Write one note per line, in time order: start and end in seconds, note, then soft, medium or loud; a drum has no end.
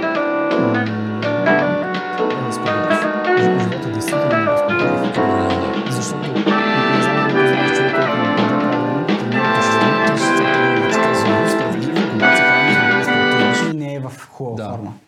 0.00 0.13 G1 medium
0.00 0.14 G3 medium
0.00 0.14 A3 medium
0.00 0.83 C4 medium
0.00 0.13 E4 medium
0.00 0.18 E4 loud
0.00 ride soft
0.14 0.49 D2 medium
0.14 0.83 F#3 medium
0.14 3.69 B3 medium
0.14 0.74 D4 medium
0.14 0.86 E4 medium
0.14 kick soft
0.14 ride medium
0.50 0.72 F#2 medium
0.50 0.71 F#3 medium
0.50 0.71 A3 medium
0.50 0.71 B3 medium
0.50 0.72 C4 medium
0.50 0.72 E4 medium
0.50 kick soft
0.50 hi-hat pedal medium
0.50 ride medium
0.74 0.82 B3 medium
0.74 muted upright bass stroke soft
0.74 ride medium
0.84 1.21 G2 medium
0.84 2.27 D3 medium
0.84 2.27 F#3 medium
0.84 3.69 F#4 medium
0.84 kick soft
0.84 ride medium
1.22 1.57 D2 medium
1.22 1.45 D4 medium
1.22 kick soft
1.22 hi-hat pedal medium
1.22 ride medium
1.46 1.57 G3 medium
1.46 1.57 A3 medium
1.46 1.58 B3 medium
1.46 1.58 D4 medium
1.46 1.63 E4 loud
1.46 1.58 F#4 medium
1.46 snare soft
1.46 ride soft
1.58 1.93 F#2 medium
1.58 1.84 D4 loud
1.58 kick soft
1.58 ride medium
1.83 2.18 F#4 loud
1.94 2.15 G2 loud
1.94 kick soft
1.94 hi-hat pedal medium
1.94 ride medium
2.17 2.29 F#3 medium
2.17 2.29 A3 medium
2.17 2.29 B3 medium
2.17 2.29 D#4 medium
2.17 2.29 A4 medium
2.17 muted upright bass stroke soft
2.17 ride medium
2.28 2.64 B2 medium
2.28 3.70 D#3 medium
2.28 3.70 A3 medium
2.28 kick soft
2.28 ride medium
2.65 3.00 A2 medium
2.65 2.88 D#4 medium
2.65 kick soft
2.65 hi-hat pedal medium
2.65 ride medium
2.89 3.05 E4 loud
2.89 snare medium
3.01 3.23 G2 medium
3.01 3.25 D#4 loud
3.01 kick soft
3.01 ride medium
3.23 3.59 F#4 loud
3.23 muted upright bass stroke soft
3.23 ride medium
3.37 3.72 F#2 loud
3.37 3.58 F#3 medium
3.37 3.58 A3 medium
3.37 3.58 B3 medium
3.37 3.58 D#4 soft
3.37 3.59 F#4 medium
3.37 kick soft
3.37 hi-hat pedal medium
3.37 ride medium
3.60 ride medium
3.72 4.07 E2 medium
3.72 4.43 D3 medium
3.72 4.43 G3 medium
3.72 5.14 B3 medium
3.72 4.43 E4 medium
3.72 kick soft
3.72 ride medium
4.08 4.43 D2 loud
4.08 kick soft
4.08 hi-hat pedal medium
4.08 ride medium
4.12 4.32 D4 medium
4.30 4.49 E4 loud
4.30 kick medium
4.30 ride medium
4.44 4.78 C#2 medium
4.44 5.15 C#3 medium
4.44 5.15 G#3 medium
4.44 4.69 D4 loud
4.44 5.15 F4 medium
4.44 kick soft
4.67 5.02 F4 medium
4.67 snare soft
4.79 5.14 B1 loud
4.79 5.01 G#3 medium
4.79 5.01 B3 medium
4.79 5.02 C#4 medium
4.79 5.01 D#4 medium
4.79 5.02 F4 medium
4.79 kick soft
4.79 hi-hat pedal medium
4.79 ride medium
5.03 snare medium
5.14 5.49 A1 medium
5.14 5.87 E3 medium
5.14 5.70 F#3 medium
5.14 5.70 A3 medium
5.14 5.86 A3 medium
5.14 5.70 C4 medium
5.14 5.87 C4 medium
5.14 5.70 E4 medium
5.14 6.42 F#4 medium
5.14 5.71 F#4 medium
5.14 kick soft
5.14 ride medium
5.50 5.86 C2 loud
5.50 kick soft
5.50 hi-hat pedal medium
5.50 ride medium
5.63 snare soft
5.73 snare medium
5.73 ride medium
5.86 6.21 B1 medium
5.86 6.41 D#3 medium
5.86 6.42 A3 medium
5.86 6.41 B3 medium
5.86 kick soft
5.86 ride medium
6.22 6.57 D#2 loud
6.22 hi-hat pedal medium
6.35 snare medium
6.46 7.27 B2 loud
6.46 7.27 D3 loud
6.46 7.27 A3 loud
6.46 7.28 G4 loud
6.46 7.28 D5 loud
6.46 7.28 E5 loud
6.46 7.28 A5 loud
6.46 snare loud
6.58 6.93 E2 medium
6.58 8.71 D3 medium
6.58 8.01 B3 medium
6.58 8.00 E4 medium
6.58 8.01 G4 medium
6.58 kick medium
6.58 crash medium
6.93 7.29 F#2 medium
6.93 kick soft
6.93 snare medium
6.93 hi-hat pedal medium
6.93 ride medium
7.17 ride medium
7.29 7.65 G2 medium
7.29 7.52 B3 medium
7.29 7.52 D4 medium
7.29 7.53 G4 medium
7.29 kick soft
7.29 ride medium
7.34 7.54 E4 loud
7.34 7.54 B4 loud
7.34 7.54 D5 loud
7.34 7.54 G5 loud
7.53 7.88 B3 medium
7.53 7.88 D4 loud
7.53 7.88 E4 medium
7.53 7.88 G4 medium
7.53 7.88 B4 medium
7.53 7.88 G5 loud
7.53 kick loud
7.53 crash medium
7.57 7.89 D5 medium
7.65 7.87 E2 medium
7.65 hi-hat pedal medium
7.88 8.03 G3 medium
7.88 8.02 B3 medium
7.88 8.03 D4 medium
7.88 8.03 E4 medium
7.88 8.03 G4 medium
7.88 8.03 E5 loud
7.88 muted upright bass stroke soft
7.88 ride medium
7.93 8.04 B4 medium
8.01 8.23 D2 loud
8.01 8.36 F3 medium
8.01 8.73 A3 medium
8.01 8.36 A3 medium
8.01 8.73 C4 medium
8.01 8.37 D4 medium
8.01 8.73 F4 medium
8.01 8.39 A4 medium
8.01 kick soft
8.01 ride medium
8.06 8.40 C4 medium
8.06 8.40 F4 medium
8.06 8.40 D5 loud
8.24 muted upright bass stroke soft
8.24 ride medium
8.37 8.72 C2 medium
8.37 9.05 F3 loud
8.37 8.71 A3 medium
8.37 9.06 D4 medium
8.37 kick soft
8.37 snare medium
8.37 hi-hat pedal medium
8.37 ride medium
8.41 8.73 C4 medium
8.41 9.07 F4 medium
8.41 8.73 A4 medium
8.41 9.07 D5 medium
8.60 ride medium
8.71 8.95 G1 medium
8.71 9.44 F3 medium
8.71 9.43 G#3 medium
8.71 9.44 B3 medium
8.71 9.44 G4 medium
8.71 kick soft
8.71 ride medium
8.95 muted upright bass stroke soft
9.08 9.44 G#1 loud
9.08 kick soft
9.08 snare medium
9.08 hi-hat pedal medium
9.08 ride medium
9.32 10.13 B2 medium
9.32 10.13 E3 medium
9.32 10.13 A3 medium
9.32 10.14 G4 loud
9.32 10.14 C5 loud
9.32 10.14 E5 loud
9.32 10.14 A5 loud
9.32 ride medium
9.44 9.66 C2 medium
9.44 10.87 B2 medium
9.44 11.58 E3 medium
9.44 11.58 G3 medium
9.44 11.58 E4 loud
9.44 kick soft
9.44 ride medium
9.68 muted upright bass stroke soft
9.81 10.16 B1 medium
9.81 kick soft
9.81 snare medium
9.81 hi-hat pedal medium
9.81 ride medium
10.04 ride medium
10.17 10.52 C2 medium
10.17 10.41 B3 medium
10.17 10.41 E4 medium
10.17 10.42 E4 medium
10.17 10.40 G4 medium
10.17 10.41 B4 medium
10.17 10.41 C5 medium
10.17 10.41 G5 loud
10.17 kick soft
10.17 ride medium
10.40 10.74 B2 medium
10.40 10.75 E4 medium
10.40 10.75 G4 medium
10.40 10.75 B4 loud
10.40 10.75 C5 medium
10.40 10.75 G5 loud
10.40 kick loud
10.40 crash medium
10.53 10.87 D2 loud
10.53 hi-hat pedal medium
10.76 10.89 B3 medium
10.76 10.88 E4 medium
10.76 10.88 G4 medium
10.76 10.90 C5 medium
10.76 ride medium
10.80 10.90 E4 medium
10.80 10.90 B4 medium
10.80 10.90 G5 medium
10.87 11.23 E2 medium
10.87 11.23 C3 loud
10.87 11.23 E3 medium
10.87 11.59 A3 medium
10.87 11.23 A3 loud
10.87 kick soft
10.87 ride medium
10.92 11.24 G4 medium
10.92 11.24 C5 medium
10.92 11.24 E5 medium
10.92 11.24 A5 loud
11.25 11.46 C2 medium
11.25 11.69 C3 medium
11.25 11.69 E3 medium
11.25 11.69 A3 medium
11.25 11.70 G4 medium
11.25 11.70 C5 medium
11.25 11.70 A5 medium
11.25 kick soft
11.25 snare medium
11.25 hi-hat pedal medium
11.25 ride medium
11.29 11.71 E5 medium
11.48 muted upright bass stroke soft
11.48 kick medium
11.48 ride medium
11.59 11.95 D2 medium
11.59 12.31 C3 medium
11.59 12.30 F#3 medium
11.59 13.72 B3 medium
11.59 12.30 E4 medium
11.59 kick soft
11.59 ride medium
11.96 12.17 E2 medium
11.96 kick soft
11.96 snare medium
11.96 hi-hat pedal medium
11.96 ride medium
12.19 12.99 B3 medium
12.19 12.99 D4 medium
12.19 13.00 E4 medium
12.19 13.01 G4 medium
12.19 13.01 F#5 loud
12.19 muted upright bass stroke soft
12.19 ride medium
12.23 13.01 D4 medium
12.23 13.01 B4 medium
12.32 12.67 G2 medium
12.32 13.72 D3 medium
12.32 13.72 G3 medium
12.32 kick soft
12.32 ride medium
12.67 12.89 F#2 medium
12.67 kick soft
12.67 snare medium
12.67 hi-hat pedal medium
12.67 ride medium
12.90 muted upright bass stroke soft
12.90 ride medium
13.03 13.38 D2 medium
13.03 13.63 D3 loud
13.03 13.63 G3 loud
13.03 13.63 B3 medium
13.03 13.63 G4 loud
13.03 13.63 D5 loud
13.03 13.63 F#5 loud
13.03 13.63 B5 loud
13.03 kick soft
13.39 13.61 C2 loud
13.39 kick soft
13.39 snare medium
13.39 hi-hat pedal medium
13.39 ride medium
13.62 muted upright bass stroke soft
13.62 ride medium